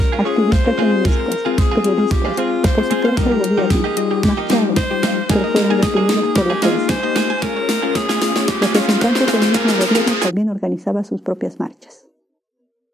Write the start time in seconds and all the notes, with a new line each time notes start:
0.00 A#4
0.12 G#3 C#4 F4 G#4 F5
0.25 G#3 C#4 F4 G#4 C#5
0.39 muted clean electric guitar stroke
0.52 C5 F5, muted clean electric guitar stroke, kick, snare
0.66 C#4 F4 G#4 C#5, muted clean electric guitar stroke
0.78 G#3 C4 F4 G#4 F5
0.92 muted clean electric guitar stroke
1.04 G#3 C4 F4 G#4 A#4 F5, kick, snare, closed hi-hat
1.19 C5, muted clean electric guitar stroke
1.31 muted clean electric guitar stroke, closed hi-hat
1.45 G#3 C4 F4 G#4 F5
1.51 A#4
1.58 G#4 C5, muted clean electric guitar stroke, kick, snare, closed hi-hat
1.71 G#3 C4 F4 G#4
1.84 C4 F4 G#4, muted clean electric guitar stroke, closed hi-hat
1.98 muted clean electric guitar stroke
2.11 F4 G4, muted clean electric guitar stroke, kick, snare, closed hi-hat
2.25 G#3 C4 F4 G#4 F5
2.37 G#3 C4 F4 G#4 C5, closed hi-hat
2.52 muted clean electric guitar stroke
2.64 C5 F5, muted clean electric guitar stroke, kick, snare, closed hi-hat
2.78 C4 F4 G#4 C5, muted clean electric guitar stroke
2.90 G#3 C4 F4 G#4, closed hi-hat
3.05 F5, muted clean electric guitar stroke
3.17 F3 G3 A#3 D#4 F4 G4 A#4 D#5, kick, snare, closed hi-hat
3.31 G4, muted clean electric guitar stroke
3.44 muted clean electric guitar stroke, closed hi-hat
3.58 F3 G3 A#3 D#4 F4 G4
3.70 G4 G#4, kick, snare, closed hi-hat
3.84 F3 A#3 D#4 G4
3.97 G3 D#4 F4 G4 D#5, muted clean electric guitar stroke, closed hi-hat
4.11 G4, muted clean electric guitar stroke
4.23 G4, muted clean electric guitar stroke, kick, snare, closed hi-hat
4.37 F3 A#3 D#4 G4 D#5
4.50 F3 G3 A#3 D#4 F4 G4, snare, closed hi-hat
4.64 muted clean electric guitar stroke
4.76 C5 D#5, muted clean electric guitar stroke, kick, snare, closed hi-hat
4.90 G3 D#4 F4 G4, muted clean electric guitar stroke
5.03 F3 A#3 D#4 G4 F5, snare, closed hi-hat
5.17 muted clean electric guitar stroke
5.29 G#3 A#3 D#4 G#4 A#4 G#5, kick, snare, closed hi-hat, riser
5.44 D#5, muted clean electric guitar stroke
5.56 muted clean electric guitar stroke, snare, closed hi-hat
5.70 G#3 A#3 D#4 G#4 G#5
5.83 G#4 D#5, muted clean electric guitar stroke, kick, snare, closed hi-hat
5.96 G#3 A#3 D#4 G#4 A#4
6.09 A#3 D#4 G#4, snare, closed hi-hat
6.23 muted clean electric guitar stroke
6.35 G4 A#4, muted clean electric guitar stroke, kick, snare, closed hi-hat
6.50 G#3 A#3 D#4 G#4 G#5
6.62 G#3 A#3 D#4 F4 G#4 D#5, snare, closed hi-hat
6.76 muted clean electric guitar stroke
6.89 C5 G#5, muted clean electric guitar stroke, kick, snare, closed hi-hat
7.03 A#3 D#4 G4 D#5, muted clean electric guitar stroke
7.15 G#3 A#3 D#4 G#4, snare, closed hi-hat
7.30 G#5, muted clean electric guitar stroke
7.42 G#3 C#4 F4 G#4 A#4 F5, kick, snare, closed hi-hat
7.56 C#5, muted clean electric guitar stroke
7.68 muted clean electric guitar stroke, snare, open hi-hat
7.82 G#3 C#4 F4 G#4 A#4
7.95 G#4 C#5, kick, snare, closed hi-hat
8.09 G#3 C#4 F4 G#4, snare
8.22 C#4 F4 G#4 F5, muted clean electric guitar stroke, snare, open hi-hat
8.36 C#5, muted clean electric guitar stroke, snare
8.48 G4, muted clean electric guitar stroke, kick, snare, closed hi-hat
8.62 G#3 C#4 F4 G#4 F5, snare
8.74 G#3 C#4 F4 G#4 C#5, snare, open hi-hat
8.89 muted clean electric guitar stroke, snare
9.01 C5 F5, muted clean electric guitar stroke, kick, snare, closed hi-hat
9.15 C#4 F4 G#4 C#5, muted clean electric guitar stroke, snare
9.27 G#3 C4 F4 G#4 F5, snare, open hi-hat
9.42 muted clean electric guitar stroke, snare
9.54 G#3 C4 F4 G#4 A#4 F5, kick, snare, closed hi-hat, shaker
9.68 C5, muted clean electric guitar stroke, snare, shaker
9.81 muted clean electric guitar stroke, snare, open hi-hat, shaker
9.95 G#3 C4 F4 G#4 F5, snare, shaker
10.07 G#4 C5, muted clean electric guitar stroke, kick, snare, closed hi-hat, shaker
10.21 G#3 C4 F4 G#4, snare, shaker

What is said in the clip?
activistas feministas, periodistas, opositores al gobierno, marcharon, pero fueron reprimidos por la policía. Representantes del mismo gobierno también organizaban sus propias marchas.